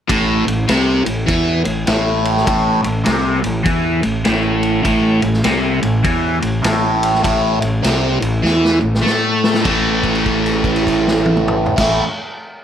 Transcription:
0.08 fingered electric bass A1, overdriven electric guitar A2, kick, ride
0.47 fingered electric bass A1, overdriven electric guitar A2, ride
0.68 fingered electric bass C2, overdriven electric guitar C3, snare, ride
1.05 fingered electric bass A1, overdriven electric guitar A2, ride
1.27 fingered electric bass E2, overdriven electric guitar E3, kick, ride
1.64 fingered electric bass A1, overdriven electric guitar A2, ride
1.87 fingered electric bass A1, overdriven electric guitar A2, snare, ride
2.25 ride
2.37 snare
2.46 fingered electric bass A1, overdriven electric guitar A2, kick, ride
2.83 fingered electric bass A1, overdriven electric guitar A2, ride
3.05 fingered electric bass C2, overdriven electric guitar C3, snare, ride
3.43 fingered electric bass A1, overdriven electric guitar A2, ride
3.64 fingered electric bass E2, overdriven electric guitar E3, kick, ride
4.03 fingered electric bass A1, overdriven electric guitar A2, ride
4.25 fingered electric bass A1, overdriven electric guitar A2, snare, ride
4.63 ride
4.83 fingered electric bass A1, overdriven electric guitar A2, kick, ride
5.22 fingered electric bass A1, overdriven electric guitar A2, ride
5.33 snare
5.44 fingered electric bass C2, overdriven electric guitar C3, snare, ride
5.82 fingered electric bass A1, overdriven electric guitar A2, ride
6.03 fingered electric bass E2, overdriven electric guitar E3, kick, ride
6.41 fingered electric bass A1, overdriven electric guitar A2, ride
6.63 fingered electric bass A1, overdriven electric guitar A2, snare, ride
7.03 ride
7.14 snare
7.23 fingered electric bass A1, overdriven electric guitar A2, kick, ride
7.60 fingered electric bass A1, overdriven electric guitar A2, ride
7.83 fingered electric bass C2, overdriven electric guitar C3, snare, ride
8.21 fingered electric bass A1, overdriven electric guitar A2, ride
8.43 fingered electric bass E2, overdriven electric guitar E3, snare
8.65 snare
8.81 fingered electric bass A1, overdriven electric guitar A2
8.95 snare
9.03 fingered electric bass A2, overdriven electric guitar A3, snare
9.44 snare
9.54 snare
9.62 fingered electric bass A1, overdriven electric guitar A2 E3, kick, crash
9.66 overdriven electric guitar A3
10.03 kick, crash
10.15 crash
10.26 kick, crash
10.46 crash
10.64 kick, crash
10.76 crash
10.87 kick, crash
11.08 snare
11.26 high tom
11.37 mid tom
11.48 mid tom
11.66 floor tom
11.76 fingered electric bass A1, overdriven electric guitar A2 E3, kick, snare, crash
11.81 overdriven electric guitar A3

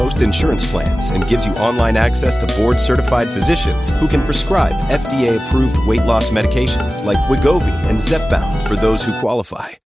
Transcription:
Already playing: 808-style bass E1, felt piano E2 D3, ambient pad D3 B3 E4 G4, violin section D5, steel-string acoustic guitar G5
0.16 brass ensemble B1 G2 D3, felt piano E2, 808-style bass E2, violin section E5, steel-string acoustic guitar F#5, kick, closed hi-hat
0.40 808-style bass E1, brass ensemble B1 G2 D3, felt piano E3, kick
0.63 felt piano E2, snare, closed hi-hat
0.71 closed hi-hat
0.75 steel-string acoustic guitar E5, closed hi-hat
0.86 808-style bass E1, felt piano G3, kick, closed hi-hat
0.98 steel-string acoustic guitar G5
1.09 felt piano E2, violin section F#5, closed hi-hat
1.22 cross-stick
1.33 felt piano B3, steel-string acoustic guitar E5, violin section G5, closed hi-hat
1.56 felt piano B2, ambient pad D#3 F#4 A4, steel-string acoustic guitar F#5, violin section A5, closed hi-hat
1.79 808-style bass B1, felt piano D#3, kick, cross-stick, closed hi-hat
2.02 808-style bass B1, felt piano B2, violin section F#5, kick, closed hi-hat
2.26 808-style bass B1, felt piano F#3, steel-string acoustic guitar E5, kick, open hi-hat
2.49 felt piano B2, steel-string acoustic guitar D#5, snare, closed hi-hat
2.72 808-style bass B1, felt piano A3, steel-string acoustic guitar E5, kick, closed hi-hat
2.78 closed hi-hat
2.85 closed hi-hat
2.90 closed hi-hat
2.95 808-style bass B1, felt piano B2, kick, closed hi-hat
3.08 cross-stick
3.18 felt piano B3, violin section D#5, steel-string acoustic guitar F#5
3.42 808-style bass E1, felt piano E2, ambient pad E3 D4 G4 B4, violin section D5, steel-string acoustic guitar G5, kick, closed hi-hat
3.65 808-style bass B1, felt piano D3, kick, closed hi-hat
3.88 808-style bass E1, brass ensemble B1 G2 D3, felt piano E2, violin section E5, steel-string acoustic guitar F#5, kick, closed hi-hat
4.12 808-style bass E1, brass ensemble B1 G2 D3, felt piano E3, kick
4.35 felt piano E2, snare, closed hi-hat
4.43 closed hi-hat
4.47 steel-string acoustic guitar E5, closed hi-hat
4.58 808-style bass E1, felt piano G3, kick, closed hi-hat
4.71 steel-string acoustic guitar G5
4.82 felt piano E2, violin section F#5, closed hi-hat
4.94 cross-stick
5.05 felt piano B3, steel-string acoustic guitar E5, violin section G5, closed hi-hat
5.27 felt piano B2, ambient pad F#3 A4, steel-string acoustic guitar F#5, violin section A5, closed hi-hat
5.51 808-style bass B1, felt piano D3, kick, closed hi-hat
5.75 808-style bass B1, felt piano B2, violin section B5, kick, closed hi-hat
5.98 808-style bass B1, felt piano F#3, steel-string acoustic guitar E5, kick
6.21 felt piano B2, steel-string acoustic guitar D5, snare, closed hi-hat
6.33 808-style bass B2
6.44 808-style bass B1, felt piano A3, steel-string acoustic guitar D5, kick, closed hi-hat
6.67 808-style bass D2, felt piano B2, steel-string acoustic guitar F#5, violin section A5, kick, closed hi-hat
6.75 closed hi-hat
6.80 cross-stick, closed hi-hat
6.91 felt piano B3, violin section G5, closed hi-hat, open hi-hat
6.99 closed hi-hat
7.06 closed hi-hat
7.14 808-style bass E1, felt piano E2, ambient pad E3 G4, violin section D5, steel-string acoustic guitar G5, kick, closed hi-hat
7.37 808-style bass E1, felt piano D3, kick, closed hi-hat
7.60 brass ensemble B1 G2 D3, felt piano E2, 808-style bass E2, violin section E5, steel-string acoustic guitar F#5, kick, closed hi-hat
7.84 808-style bass E1, brass ensemble B1 G2 D3, felt piano E3, kick
8.07 felt piano E2, snare, closed hi-hat
8.15 closed hi-hat
8.19 steel-string acoustic guitar E5, closed hi-hat
8.30 808-style bass E1, felt piano G3, kick, closed hi-hat
8.42 steel-string acoustic guitar G5
8.53 felt piano E2, violin section F#5, closed hi-hat
8.66 cross-stick
8.77 felt piano B3, steel-string acoustic guitar E5, violin section G5, closed hi-hat
9.00 felt piano B2, steel-string acoustic guitar F#5, violin section A5, closed hi-hat

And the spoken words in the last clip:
most insurance plans and gives you online access to board-certified physicians who can prescribe FDA-approved weight loss medications like Wigovi and Zepbound for those who qualify.